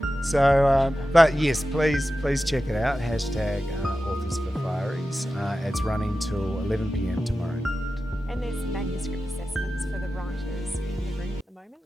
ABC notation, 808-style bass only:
X:1
M:4/4
L:1/8
Q:1/4=126
K:Fmix
V:1 name="808-style bass" clef=bass
F,,,2 F,,, F,,,4- F,,, | G,,,4- G,,, G,,, G,,, F,,, | C,, D,, C,, C,4- C, | B,,,4- B,,, B,,, B,,2 |
F,,,2 F,,, F,,,4- F,,, | G,,,4- G,,, G,,, G,,, F,,, |]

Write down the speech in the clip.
so, um, but yes, please, please check it out. Hashtag uh, Authors for Fireys. Uh, it's running till 11 p.m. tomorrow night. And there's manuscript assessments for the writers in the room at the moment.